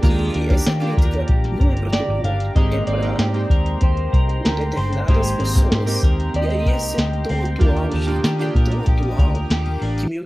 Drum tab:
HH |xxxxxxxxxxxxx-xx|xxxxxxxxxxxxxxox|xxxxxxxxxxxxxxox|xxxxxxxxxxxxxxox|
SD |----o----o--o---|----o-------o---|----o-------o---|----o-------o---|
BD |o--o--o-o-o-----|o-----o-o-o-----|o--o--o---o-----|o-----o-o-o-----|